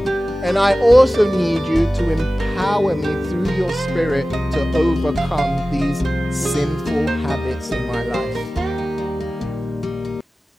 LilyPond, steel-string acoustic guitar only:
\new Staff \with { instrumentName = "Steel-string acoustic guitar" } { \time 4/4 \key g \phrygian \tempo 4 = 141 << { <b d' g'>8 d'4 b4. b'8 d'8 | <b d' b'>8 d'4 b2~ b8 | <f' aes'>8 aes'4 f'4. aes'8 aes'8 | <f' aes'>8 aes'4 f'4. d'16 f'16 f'8 |
<bes ees' g'>8 ees'4 bes4. g'8 ees'8 | <bes ees'>8 ees'4 bes4. ees'8 ees'8 | } \\ { g,4 g4 d4 g4 | g,4 g4 d4 d8 ees8 | f4 c'4 c4 c'4 | f4 c'4 c4 c'4 |
ees4 g4 bes,4 g4 | ees4 g4 bes,4 g4 | } >> }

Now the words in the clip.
And I also need you to empower me through your spirit to overcome these sinful habits in my life.